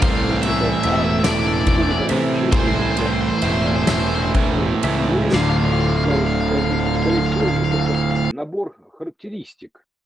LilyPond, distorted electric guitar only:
\new Staff \with { instrumentName = "Distorted electric guitar" } { \clef bass \time 6/8 \key d \minor \tempo 4. = 43 <a, e a>8 <a, e a>8 <a, e a>8 <a, e a>8 <a, e a>8 <a, e a>8 | <a, e a>8 <a, e a>8 <a, e a>8 <a, e a>8 <a, e a>8 <a, e a>8 | <d, a, d>2. | }